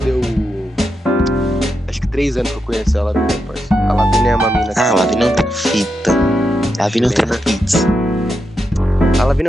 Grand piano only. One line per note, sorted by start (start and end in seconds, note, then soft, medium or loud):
1.05 1.59 G3 medium
1.05 1.59 C4 medium
1.05 1.59 D4 medium
1.05 1.59 F4 medium
3.15 3.28 A3 medium
3.15 3.28 C4 medium
3.15 3.28 E4 medium
3.15 3.28 F#4 medium
3.71 3.99 F#5 medium
3.98 4.11 A5 medium
4.13 4.38 A5 loud
4.40 4.54 G5 loud
4.55 4.61 F#5 medium
4.79 5.24 E5 medium
4.98 5.39 A3 medium
4.98 5.39 B3 soft
4.98 5.39 D4 soft
4.98 5.39 F#4 medium
5.20 5.37 D5 medium
5.36 5.63 C#5 medium
5.65 6.86 B4 medium
6.08 6.61 G3 medium
6.08 6.61 B3 medium
6.08 6.61 C#4 medium
6.08 6.62 E4 medium
7.74 8.28 F#3 medium
7.74 8.28 A3 medium
7.74 8.28 B3 medium
7.74 8.28 E4 medium
9.00 9.13 F#3 medium
9.00 9.13 A3 medium
9.00 9.13 C4 medium
9.00 9.13 E4 medium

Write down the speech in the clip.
deu. Acho que três anos que eu conheci a Lavínia, parça. A Lavínia é uma mina que. Ah, lá vem outra fita. é Lá vem outra fita. A Lavínia